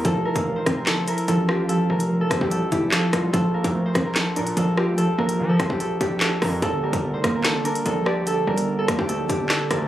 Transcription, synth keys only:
\new Staff \with { instrumentName = "Synth keys" } { \clef bass \time 4/4 \key f \major \tempo 4 = 146 f8 e8 f8 c'8 f8 e'8 f8 f'8 | f4 f8 c'8 f8 e'8 f8 f'8 | f8 bes8 f8 c'8 f8 d'8 f8 f'8 | f8 bes8 f8 c'8 f8 d'8 f8 f'8 |
d8 g8 d8 bes8 d8 d'8 d8 d''8 | d8 g8 d8 bes8 d8 d'8 d8 d''8 | }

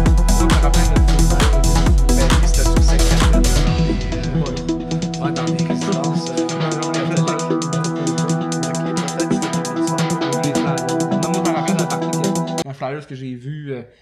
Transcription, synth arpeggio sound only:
\new Staff \with { instrumentName = "Synth arpeggio sound" } { \clef bass \time 4/4 \key e \minor \tempo 4 = 133 e16 f16 r16 e'16 e16 e16 f16 r16 e'16 e16 e16 f16 r16 e'16 e16 e16 | f16 r16 e'16 e16 e16 f16 r16 e'16 e16 e16 e'16 e16 e16 e'16 r16 d16 | e16 e16 f16 r16 e'16 e16 e16 f16 r16 e'16 e16 e16 f16 r16 e'16 e16 | e16 f16 r16 e'16 e16 e16 f16 r16 e'16 e16 e16 f16 r16 e'16 e16 e16 |
f16 r16 e'16 e16 e16 f16 r16 e'16 e16 e16 f16 r16 e'16 e16 e16 f16 | r16 e'16 e16 e16 f16 r16 e'16 e16 e16 f16 e'16 b16 d16 r16 e16 r16 | e'16 e16 g16 f16 r16 e'16 e16 g16 f16 r16 e'16 e16 g16 f16 r16 e'16 | }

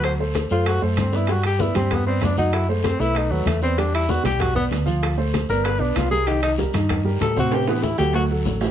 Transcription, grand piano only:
\new Staff \with { instrumentName = "Grand piano" } { \time 4/4 \key g \major \tempo 4 = 192 <fis fis' fis''>8 <a a' c''>4 <a a' c''>4 <a a' c''>4 <b b' d''>8 | <g g' g''>4 <b b' d''>8 <g g' g''>4 <b b' d''>4 <fis fis' fis''>8~ | <fis fis' fis''>8 <a a' c''>4 <a a' b'>4 <a a' b'>4 <b b' d''>8 | <g g' g''>4 <b b' d''>8 <g g' g''>4 <b b' d''>4 <f f' f''>8~ |
<f f' f''>8 <a a' c''>4 <b b' d''>4 <b b' d''>4 <g g' bes'>8 | <ees ees' ees''>4 <g g' bes'>8 <ees ees' ees''>4 <g g' bes'>4 <c c' c''>8~ | <c c' c''>8 <e e' g'>4 <fis fis' a'>4 <fis fis' a'>4 <e e' g'>8 | }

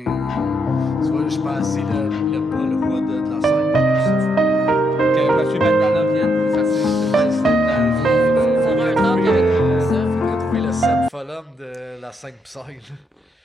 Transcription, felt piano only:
\new Staff \with { instrumentName = "Felt piano" } { \clef bass \time 6/8 \key c \minor \tempo 4. = 65 c,8 g,8 c8 ees4 g,8 | aes,8 ees8 c'8 ees'4 ees8 | c8 g8 ees'8 g'8 ees'8 g'8 | aes,8 ees8 aes8 ees'8 aes8 c'8 |
ees,8 bes,8 ees8 bes8 ees8 g8 | f,8 c8 a8 f'8 a8 c'8 | }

